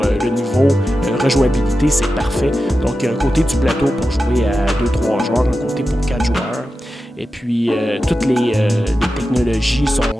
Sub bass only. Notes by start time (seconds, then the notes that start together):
0.03 G1
0.54 G2
0.87 G1
1.36 G1
1.86 F1
2.20 G1
2.70 C2
3.20 G1
3.54 C2
4.03 C2
4.53 G1
4.86 C2
5.36 B1
5.86 F#1
6.20 B1
8.03 A1
8.53 A2
8.87 A1
9.36 A1
9.87 E1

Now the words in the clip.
euh, le niveau euh, rejouabilité, c'est parfait. Donc, il y a un côté du plateau pour jouer à 2-3 joueurs, un côté pour 4 joueurs. Et puis, euh, toutes les, technologies sont